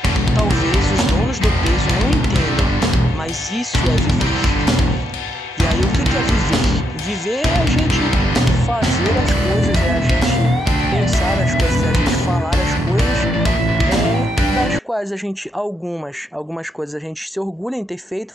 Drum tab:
CC |x---x---x---x---|x---x---x---x---|x---x---x---x---|x---x---x---x---|
HH |----------------|----------------|----------------|----------------|
SD |--------o-------|--------o-------|--------o-------|--------o-------|
T2 |----------------|----------------|----------------|----------------|
FT |----------------|----------------|----------------|----------------|
BD |ooooo-o--o--o-o-|ooooo-o--o------|ooooo-o--o------|ooooo-o--o------|

CC |x---x---x-------|----------------|----------------|----------------|
HH |----------------|o---o---o---o---|o---o---o---o---|o---o---o---o---|
SD |--------o---o---|--------o-------|--------o-------|--------o-------|
T2 |--------------o-|----------------|----------------|----------------|
FT |---------------o|----------------|----------------|----------------|
BD |ooooo-o--o------|o---o--o----o---|o---o--o----o---|o---o--o----o---|